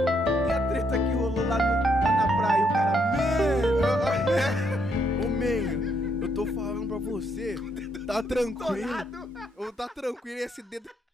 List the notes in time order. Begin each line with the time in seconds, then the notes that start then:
Already playing: F2 F3 C4 E4 A4
0.07 E5
0.25 C2 C4 E4 A4 D5
0.47 C2 C3 E5
0.92 C4 E4 A4
1.36 C2 C3 F3 A#3 D4
1.60 F5
1.85 G5
2.01 G2 F3 A#3 D4
2.06 A5
2.23 G2
2.29 A#5
2.50 A5
2.69 F3 A#3 D4
2.75 G5
2.94 F5
3.12 C2 C3 F3 A#3 D4
3.19 E5
3.39 G4
3.63 A#4
3.79 G2 F3 A#3 D4
3.83 D5
4.01 G2
4.07 E5
4.27 C5
4.46 F3 A#3 D4
4.89 F1 F2 E3 A3
4.95 C4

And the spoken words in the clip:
e a treta que rolou lá, no- lá na praia, e o cara, man, Ô, Menho, eu tô falando pra você, tá tranquilo. Ou tá tranquilo esse dedo